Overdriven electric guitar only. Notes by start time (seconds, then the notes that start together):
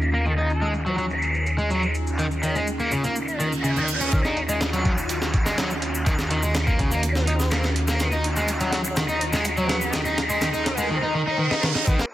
0.14 A#3
0.26 D#3
0.38 D#4
0.62 G#3
0.86 F#3
0.98 F#3
1.58 G#3
1.70 F#3
2.19 D#3
2.43 D#3
2.55 G#3
2.80 A#3
2.92 C#3
3.04 A#3
3.40 D#3
3.64 C#3
3.77 D#3
4.01 C#4
4.13 D#3
4.25 D#4
4.49 G#3
4.73 F#3
4.85 F#3
5.46 G#3
5.58 F#3
6.06 D#3
6.30 D#3
6.43 G#3
6.67 A#3
6.79 C#3
6.91 A#3
7.27 D#4
7.52 A#3
7.88 A#3
8.00 D#3
8.13 D#4
8.37 G#3
8.61 F#3
8.73 F#3
8.97 D#3
9.09 D#4
9.33 G#3
9.58 F#3
9.69 F#3
9.93 D#3
10.05 D#4
10.30 G#3
10.42 D#3
10.54 D#4
10.78 G#3
10.90 D#3
11.03 D#4
11.15 D#3
11.27 D#4
11.39 D#3
11.51 D#4
11.63 D#3
11.75 D#4
11.87 D#3
11.99 A#3